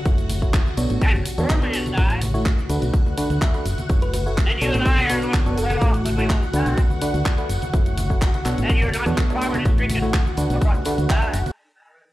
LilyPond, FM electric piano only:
\new Staff \with { instrumentName = "FM electric piano" } { \time 4/4 \key d \lydian \tempo 4 = 125 <a e' fis' cis''>8. <a e' fis' cis''>16 r8 <b, b d' a' cis''>4 r16 <b, b d' a' cis''>8 <b, b d' a' cis''>8. | <a, a e' fis' cis''>8. <a, a e' fis' cis''>16 r8 <d a d' fis' b'>4 <d a d' fis' b'>8. <a d' fis' b'>16 r8 | <a e' fis' cis''>8. <a e' fis' cis''>16 r8 <b, b d' a' cis''>4 <b, b d' a' cis''>8. <b, b d' a' cis''>16 r8 | <a, a e' fis' cis''>8. <a, a e' fis' cis''>16 r8 <d a d' fis' b'>4 <d a d' fis' b'>8. <a d' fis' b'>16 r8 |
<a e' fis' cis''>8. <a e' fis' cis''>16 r8 <b, b d' a' cis''>4 r16 <b, b d' a' cis''>8 <b, b d' a' cis''>8. | <a, a e' fis' cis''>8. <a, a e' fis' cis''>16 r8 <d a d' fis' b'>4 <d a d' fis' b'>8. <a d' fis' b'>16 r8 | }